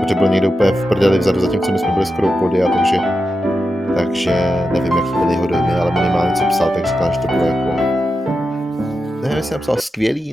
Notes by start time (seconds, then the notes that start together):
Already playing: E2 G3 B3 E4 E5 F#5
0.17 G3 B3 E4 E5
0.60 B1 C5
1.01 A3 B3 D#4 B4
1.43 A3 B3 D#4
1.63 F#5
1.83 E2 G5
2.24 G3 B3 E4 A5
2.65 G3 B3 E4 G5
2.72 F#5
2.78 G5
2.98 F#5
3.03 G2 E5
3.43 G3 B3 E4 D5
3.88 G3 B3 E4
4.27 C2 E5
4.70 G3 C4 E4
4.91 C6
5.13 G3 C4 E4 A5
5.53 B1 G5
5.96 G3 D4 F#5
6.40 G3 D4 G5
6.61 D5
6.84 C2 E5
7.29 G3 C4 E4 F#5
7.78 G3 C4 E4 E5
8.26 D3 A3 D4 A4
8.79 A2
9.30 D2
9.75 G2 B4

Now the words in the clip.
protože byl někde úplně v prdeli vzadu, zatímco my jsme byli skoro u podia, takže, takže nevím, jaký byly jeho dojmy, ale minimálně co psal, tak říkal, že to bylo jako nevím, jestli napsal skvělý,